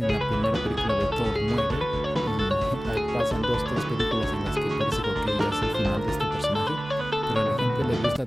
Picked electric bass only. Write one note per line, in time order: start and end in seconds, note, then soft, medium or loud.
0.09 0.31 C#2 medium
0.32 0.54 C#2 medium
0.55 0.77 C#2 medium
0.78 1.00 C#2 medium
1.01 1.23 C#2 medium
1.24 1.67 C#2 medium
1.70 1.81 D2 medium
1.93 2.36 D2 medium
2.39 2.62 C#2 medium
2.62 2.73 A1 medium
2.85 3.28 D2 medium
3.31 3.53 D2 medium
3.54 3.76 D2 medium
3.78 3.99 D2 medium
4.00 4.22 D2 medium
4.23 4.45 D2 medium
4.47 4.89 D2 loud
4.93 5.04 D2 loud
5.16 5.59 D2 medium
5.63 5.85 A1 medium
5.85 5.96 F2 medium
6.09 6.51 D2 medium